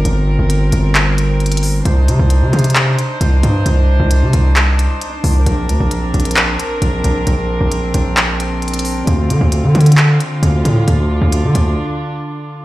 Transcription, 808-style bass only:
X:1
M:4/4
L:1/16
Q:1/4=133
K:Cdor
V:1 name="808-style bass" clef=bass
G,,,3 G,,,3 G,,,8- G,,,2 | C,,2 C, C,,2 C, C,4 z2 C,,2 G,,2 | C,,3 C,,2 C, C,,4- C,, z3 C,,2 | B,,,2 D,, B,,,3 B,,,4 z2 B,,,2 B,,,2 |
B,,,3 B,,,3 B,,,8- B,,,2 | D,,2 D, D,,2 D, D,4 z2 D,,2 A,,2 | D,,3 D,,2 D, D,,2 z8 |]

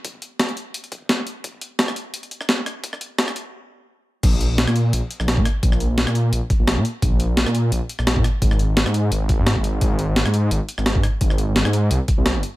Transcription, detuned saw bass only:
X:1
M:4/4
L:1/16
Q:"Swing 16ths" 1/4=172
K:Cm
V:1 name="Detuned saw bass" clef=bass
z16 | z16 | z16 | B,,,3 B,,,2 B,,3 B,,, z2 B,,,2 B,, z2 |
B,,,3 B,,,2 B,,3 B,,, z2 B,,,2 B,, z2 | B,,,3 B,,,2 B,,3 B,,, z2 B,,,2 B,, z2 | A,,,3 A,,,2 A,,3 A,,,3 A,,2 A,,,3 | A,,,3 A,,,2 A,,3 A,,, z2 A,,,2 A,, z2 |
A,,,3 A,,,2 A,,3 C,, z2 C,,2 G,,, z2 |]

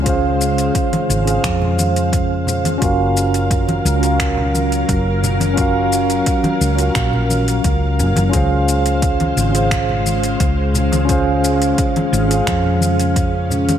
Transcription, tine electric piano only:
X:1
M:4/4
L:1/16
Q:1/4=87
K:Db
V:1 name="Tine electric piano"
[DFAcf]6- [DFAcf] [DFAcf]8- [DFAcf] | [DFGBf]6- [DFGBf] [DFGBf]8- [DFGBf] | [DFGBf]6- [DFGBf] [DFGBf]8- [DFGBf] | [DFAcf]6- [DFAcf] [DFAcf]8- [DFAcf] |
[DFAcf]6- [DFAcf] [DFAcf]8- [DFAcf] |]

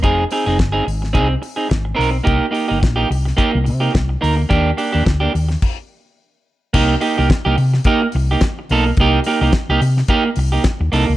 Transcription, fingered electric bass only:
X:1
M:4/4
L:1/16
Q:"Swing 16ths" 1/4=107
K:Eb
V:1 name="Fingered electric bass" clef=bass
F,,,2 z F,,, G,,,2 A,,,2 C,,2 z2 A,,,2 =B,,,2 | C,, z2 G,,, B,,,2 C,,2 z C,, C,2 C,,2 D,,2 | E,,2 z E,, D,,2 E,,2 z8 | [K:Cdor] C,,2 z C,, z C,, C,2 z2 C,,2 z2 =B,,,2 |
C,,2 z C,, z C,, C,2 z2 C,,2 z E,, C,, _D,, |]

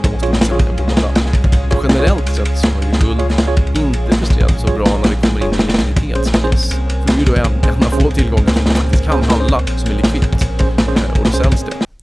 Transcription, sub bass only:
X:1
M:4/4
L:1/8
Q:"Swing 16ths" 1/4=162
K:Bbm
V:1 name="Sub bass" clef=bass
B,,,4 C,,4- | C,,4 D,,4- | D,,4 B,,,4- | B,,,4- B,,, F,,,2 C,, |
B,,,4 C,,4- | C,,4 D,,4- | D,,4 B,,,4- | B,,,4- B,,, D,, z2 |]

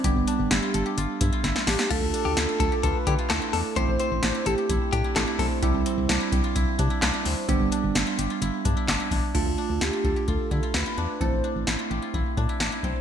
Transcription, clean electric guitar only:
X:1
M:4/4
L:1/16
Q:1/4=129
K:Ddor
V:1 name="Clean electric guitar"
z16 | F z2 G z2 A2 A2 G z A z A z | c2 c3 z A z3 G2 A z A z | z16 |
z16 | z16 | z16 |]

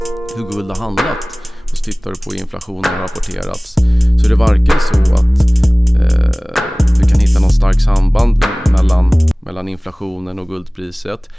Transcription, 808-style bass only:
X:1
M:4/4
L:1/16
Q:1/4=129
K:Ebdor
V:1 name="808-style bass" clef=bass
z16 | z16 | B,,,6 B,,,2 z2 B,,,3 C,, B,,,2 | B,,,6 z4 B,,,2 B,,, B,,,3 |
E,,,6 E,,,2 z2 B,,,4 E,,2 |]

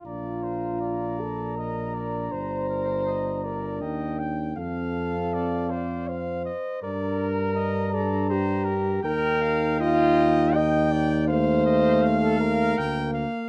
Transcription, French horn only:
X:1
M:3/4
L:1/16
Q:1/4=80
K:Bb
V:1 name="French horn"
F6 A2 B4 | c6 B4 z2 | A6 d2 c4 | B6 A2 G4 |
B4 F4 e2 d2 | c4- c A B4- B z |]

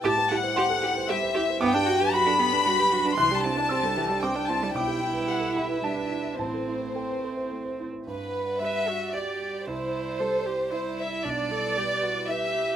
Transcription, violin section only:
X:1
M:3/4
L:1/8
Q:1/4=114
K:G
V:1 name="Violin section"
a f3 e2 | g2 b4 | c' a3 g a | g2 f e3 |
c4- c z | B2 e2 d2 | c4 c e | d4 e2 |]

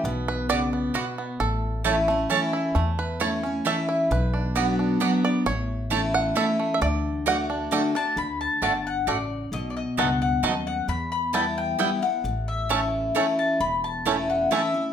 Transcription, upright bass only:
X:1
M:3/4
L:1/8
Q:1/4=133
K:D
V:1 name="Upright bass" clef=bass
B,,,6 | A,,,6 | E,,6 | B,,,6 |
A,,,6 | D,,6 | D,,2 G,,,2 A,,,2 | B,,,2 C,,2 ^D,,2 |
E,,6 | A,,,6 | E,,,6 |]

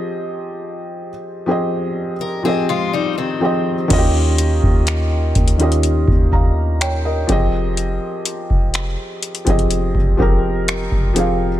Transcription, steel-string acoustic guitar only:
X:1
M:4/4
L:1/16
Q:1/4=62
K:Fm
V:1 name="Steel-string acoustic guitar"
z8 z B [CA] [A,F] [G,E] [E,C]3 | z16 | z16 |]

